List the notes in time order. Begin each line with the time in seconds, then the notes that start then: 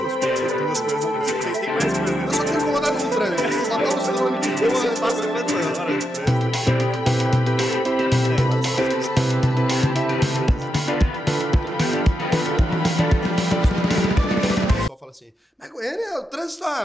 Already playing: A2 G3 C4 E4 A4 C5 G5 B5
0.21 C4 G4 A4 C5 D5, shaker
0.36 shaker
0.49 B4, shaker
0.75 A4, shaker
0.89 shaker
1.01 muted clean electric guitar stroke, shaker
1.14 muted clean electric guitar stroke
1.27 C4 G4 A4 B4 C5, shaker
1.41 shaker
1.54 E5, shaker
1.67 C4 G4 A4 C5
1.79 D2 F3 G3 A3 C4 D4 E4 F4 G4 C5 E5 A5, shaker
1.94 shaker
2.07 shaker
2.32 D4 E4 F4 G4 A4 C5, shaker
2.47 shaker
2.59 shaker
2.85 shaker
2.99 shaker
3.11 B4, muted clean electric guitar stroke, shaker
3.25 muted clean electric guitar stroke
3.37 D4 E4 F4 G4 A4 B4, shaker
3.52 shaker
3.64 A4, shaker
3.77 D4 E4 F4 G4 B4
3.90 G4 A5, shaker
4.04 muted clean electric guitar stroke, shaker
4.17 shaker
4.42 D4 E4 F4 G4 C5, shaker
4.57 shaker
4.69 shaker
4.96 shaker
5.09 shaker
5.22 muted clean electric guitar stroke, shaker
5.35 muted clean electric guitar stroke
5.48 D4 E4 F4 G4 C5, shaker
5.62 shaker
5.75 shaker
5.88 D4 E4 F4 G4 C5
6.01 shaker
6.14 muted clean electric guitar stroke, shaker
6.27 A1 C4 E4 G4 A4 B4 G5 B5, closed hi-hat, mid tom, riser
6.41 closed hi-hat
6.53 muted clean electric guitar stroke, open hi-hat
6.66 A1 C4 E4 G4 C5 D5, closed hi-hat, mid tom
6.80 closed hi-hat
6.94 closed hi-hat
7.06 A1 C4 E4 G4 B4, open hi-hat, mid tom
7.19 muted clean electric guitar stroke, closed hi-hat
7.33 closed hi-hat, mid tom
7.46 C4 E4 G4 B4, closed hi-hat
7.58 A1 C4 G4 A4, open hi-hat
7.73 closed hi-hat
7.85 C4 E4 G4 C5, closed hi-hat
7.98 A1 C4 G4 C5, closed hi-hat
8.12 open hi-hat, mid tom
8.25 closed hi-hat
8.38 A1 C4 E4 G4 B4 A5, closed hi-hat, mid tom
8.52 closed hi-hat
8.63 muted clean electric guitar stroke, open hi-hat
8.77 A1 C4 E4 G4 B4 C5, closed hi-hat
8.90 closed hi-hat
9.04 closed hi-hat
9.16 A1 C4 E4 G4 B4, open hi-hat, mid tom
9.30 muted clean electric guitar stroke, closed hi-hat
9.43 closed hi-hat, mid tom
9.56 C4 E4 G4 B4, closed hi-hat
9.69 A1 C4 G4 C5 G5, open hi-hat
9.83 closed hi-hat, mid tom
9.95 C4 E4 G4 E5, closed hi-hat
10.09 A1 C4 G4 B4, closed hi-hat
10.22 open hi-hat, mid tom
10.36 closed hi-hat
10.48 G1 D4 F4 A4 B4 F5 G5 B5, kick, closed hi-hat, mid tom
10.62 closed hi-hat
10.74 muted clean electric guitar stroke, open hi-hat, mid tom
10.87 G1 B3 D4 F4 A4 B4 D5, closed hi-hat
11.01 kick, closed hi-hat, mid tom
11.14 closed hi-hat
11.26 G1 D4 F4 A4 B4, open hi-hat, mid tom
11.40 muted clean electric guitar stroke, closed hi-hat
11.53 D4 F4 A4 B4, kick, closed hi-hat, mid tom
11.67 closed hi-hat
11.79 G1 B3 F4 G4, open hi-hat, mid tom
11.93 D4 F4 A4 D5, closed hi-hat
12.06 kick, closed hi-hat, mid tom
12.19 G1 B3 F4 B4, closed hi-hat
12.32 D4 F4 A4 B4, open hi-hat, mid tom
12.46 closed hi-hat
12.58 D4 F4 A4 B4, kick, closed hi-hat, mid tom
12.72 closed hi-hat, mid tom
12.84 muted clean electric guitar stroke, open hi-hat, mid tom
12.98 B3 D4 F4 A4 D5, closed hi-hat, mid tom
13.11 D4 F4 A4 B4, kick, closed hi-hat, mid tom
13.25 closed hi-hat, mid tom
13.38 G1, open hi-hat, mid tom
13.51 D4 F4 A4 D5, muted clean electric guitar stroke, closed hi-hat, mid tom
13.63 D4 F4 B4, kick, closed hi-hat, mid tom
13.71 mid tom
13.78 closed hi-hat, mid tom
13.84 mid tom
13.90 D2 B3 D4 F4 G4 A4 B4, open hi-hat, mid tom
13.97 mid tom
14.04 closed hi-hat, mid tom
14.11 mid tom
14.16 D4 F4 A4 B4 D5, kick, closed hi-hat, mid tom
14.24 mid tom
14.30 B3 F4 A4, closed hi-hat, mid tom
14.37 mid tom
14.42 C4 D4 E4 G4 A4 B4 C5 G5, open hi-hat, mid tom
14.50 mid tom
14.57 closed hi-hat, mid tom
14.63 mid tom
14.69 A1 G3 B3 C4 E4 G4 A4 B4 C5 G5 B5, kick, closed hi-hat, crash, shaker
14.83 closed hi-hat